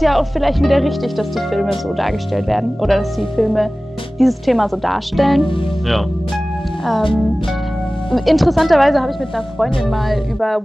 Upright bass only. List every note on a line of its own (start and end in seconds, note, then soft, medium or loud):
0.00 0.52 E1 medium
0.55 2.04 D#2 medium
2.08 2.44 G2 medium
2.47 2.82 A#2 medium
2.84 5.09 A#1 medium
5.12 6.61 D2 medium
6.65 7.00 E2 medium
7.04 7.39 C#2 medium
7.41 9.67 A1 medium
9.72 10.40 A1 medium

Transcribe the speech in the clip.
ja auch vielleicht wieder richtig, dass die Filme so dargestellt werden oder dass die Filme dieses Thema so darstellen. Ja. Ähm, interessanterweise habe ich mit einer Freundin mal über